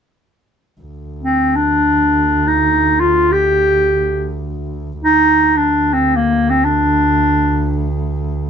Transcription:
0.81 D2
1.23 C4
1.56 D4
2.47 D#4
3.00 F4
3.32 G4
5.02 D2 D#4
5.57 D4
5.93 C4
6.16 A#3
6.50 C4
6.64 D4

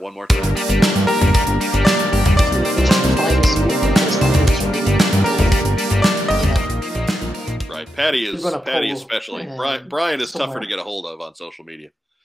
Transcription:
0.30 G3 A#3 D4 G4 A#4 D5, kick, closed hi-hat
0.43 G1, closed hi-hat
0.56 G3, open hi-hat
0.69 G1 G3, closed hi-hat
0.82 D4, snare, closed hi-hat
0.95 G2, closed hi-hat
1.07 G4 A#4, open hi-hat
1.21 G1 G3, closed hi-hat, mid tom
1.34 G3, kick, closed hi-hat
1.47 G1, closed hi-hat
1.60 G3 A#3 D4 G4 A#4, open hi-hat
1.74 G1 G3, closed hi-hat
1.85 D4 D5, snare, closed hi-hat
1.99 closed hi-hat
2.13 G1 G4, open hi-hat
2.25 G1 G3, closed hi-hat, mid tom
2.37 C3 G3 C4 D#4 G4 A#4 D5, kick, closed hi-hat
2.52 C2, closed hi-hat
2.65 C4, open hi-hat
2.78 C2 C4, closed hi-hat
2.89 G4 C5, snare, closed hi-hat
3.04 C2, closed hi-hat
3.17 C5, open hi-hat
3.30 C2 C4, closed hi-hat
3.43 C4, kick, closed hi-hat
3.56 G1, closed hi-hat
3.69 C4 D#4 G4 A#4, open hi-hat
3.82 G1 C4, closed hi-hat
3.95 G4, snare, closed hi-hat
4.08 closed hi-hat
4.21 C2 C5, open hi-hat
4.34 C2 C4, closed hi-hat, mid tom
4.47 G3 A#3 D4 G4 A#4, kick, closed hi-hat
4.60 G1, closed hi-hat
4.73 G3, open hi-hat
4.86 G1 G3, closed hi-hat
4.99 D4, snare, closed hi-hat
5.13 G2, closed hi-hat
5.24 G4 A#4, open hi-hat
5.38 G1 G3, closed hi-hat, mid tom
5.52 G3, kick, closed hi-hat
5.65 G1, closed hi-hat
5.78 G3 A#3 D4 G4 A#4, open hi-hat
5.90 G1 G3, closed hi-hat
6.02 D4 D5, snare, closed hi-hat
6.17 closed hi-hat
6.28 G1 G4 D#5, open hi-hat
6.43 G1 G3, closed hi-hat, mid tom
6.56 F3 A#3 D#4 F4 A#4, kick, closed hi-hat
6.69 A#1, closed hi-hat
6.82 A#3, open hi-hat
6.95 A#1 A#3, closed hi-hat
7.07 F4, snare, closed hi-hat
7.21 A#1, closed hi-hat
7.34 A#4, open hi-hat
7.47 A#1 A#3, closed hi-hat
7.60 A#3, kick, closed hi-hat
7.74 A#2, closed hi-hat
7.86 A#3 D#4 F4 A#4, mid tom, open hi-hat
7.99 A#2 A#3, closed hi-hat
8.13 A#3, snare, closed hi-hat
8.26 closed hi-hat
8.39 A#1 A#3, open hi-hat
8.52 A#1 D4, closed hi-hat, mid tom

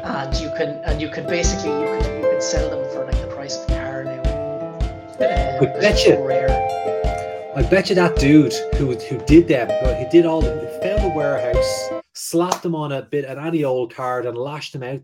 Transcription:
Already playing: C3 E4 E5
0.13 E4
0.32 C3 E5, kick
0.88 C3, kick
1.24 G4 E5
1.44 C3 G3, kick
1.66 A4
1.80 E4
1.86 C5
2.00 C3, kick
2.04 D5
2.23 C5
2.38 E4
2.57 C3 E4, kick
2.95 E4
3.12 C3, kick
3.50 E4
3.69 C3 E4, kick
4.06 E5
4.25 D3, kick
4.60 E3
4.81 F3 F5, kick
5.18 C5 F5
5.37 F3, kick
5.75 A4
5.92 F3 C5, kick
5.98 D#5
6.29 C5 F5
6.48 F3 G5, kick
6.69 F5
6.85 A4 D#5
7.04 F3 F5, kick
7.60 F3, kick
7.98 A4
8.16 F3 D#5, kick
8.53 F5
8.72 F3, kick
9.10 A4
9.29 C4, kick
9.64 G5
9.69 D#5
9.85 C4, kick
10.41 C4 A#4, kick
10.82 D#5
10.97 C4 G5, kick
11.20 D#5
11.38 D#5
11.54 C3 C5, kick
11.91 E4

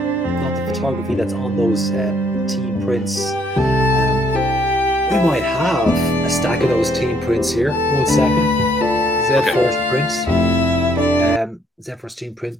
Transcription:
Already playing: G#2 D#3 C4 D4 G#4 C5
0.24 F2 C4
0.67 G#3 G#4 C5
1.09 G2 G3 C5
1.53 D3
1.93 G4 C5
2.34 C4
2.75 G2 B4
3.17 G4 B4 G5
3.56 C2 C3 A4 A5
4.31 E4 A5
4.35 G4 C5 G5
5.11 E4 G4 C5 E5
5.86 E1 E2 D4 D5
6.60 C4 E4 G4 C5
7.35 E4 G4 C5
7.69 A4 A5
8.08 D2 D3 B4 B5
8.81 F4 A4 D5 A5
9.53 F4 A4 D5 F5
10.26 F1 F2 E4 E5
10.96 D4 A4 D5

